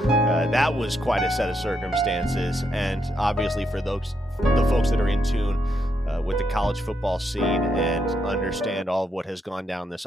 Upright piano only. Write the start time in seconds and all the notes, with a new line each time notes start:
0.00 G#3
0.04 C4 C#4
0.09 D#4 G#5
1.18 F#5
1.93 F5
3.37 D#5
4.39 G#3 B3
4.45 D#4 C#5
4.50 F4
6.32 B4
7.38 D3 G#3 B3
7.42 F4 D#5
7.75 G#4 B4
8.05 A#4
8.34 B4
8.61 D5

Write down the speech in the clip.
uh, that was quite a set of circumstances. And obviously, for those the folks that are in tune uh, with the college football scene and understand all of what has gone down this